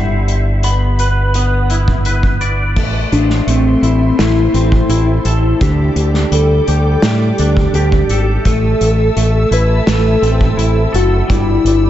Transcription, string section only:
2.75 11.24 A4 medium
2.75 5.57 C5 soft
2.75 5.57 E5 medium
2.75 5.58 C6 medium
5.59 8.41 D5 medium
5.59 8.41 G5 soft
5.59 8.41 D6 medium
8.45 11.27 E5 medium
8.45 11.27 A5 medium
8.45 11.27 E6 medium
11.31 11.89 G4 medium
11.31 11.89 D5 medium
11.31 11.89 B5 medium
11.31 11.89 E6 medium

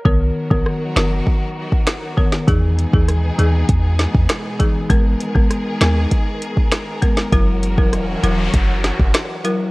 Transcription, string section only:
0.05 2.45 D#3 medium
0.05 2.45 F#3 medium
0.05 7.28 B3 medium
0.05 2.45 F#4 medium
0.05 2.45 A#4 medium
2.48 4.88 B2 medium
2.48 7.29 G#3 medium
2.48 4.88 D#4 medium
2.48 4.88 G#4 medium
4.90 7.30 D#3 medium
4.90 7.30 G#4 loud
4.90 9.71 A#4 medium
7.33 9.71 E3 medium
7.33 9.71 F#3 medium
7.33 9.71 C#4 medium
7.33 9.71 F#4 loud

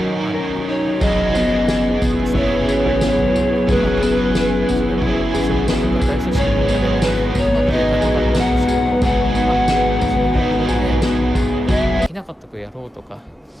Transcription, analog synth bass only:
1.02 1.98 F#1 loud
2.02 2.70 F#1 loud
2.68 3.32 G#1 medium
3.68 4.64 F#1 loud
4.69 5.32 F#1 loud
5.35 5.98 G#1 medium
6.35 7.31 G#1 loud
7.36 7.99 G#1 loud
8.02 8.65 A#1 medium
9.02 9.98 G#1 loud
10.02 10.65 G#1 loud
10.69 11.32 A#1 medium
11.69 12.06 F#1 loud

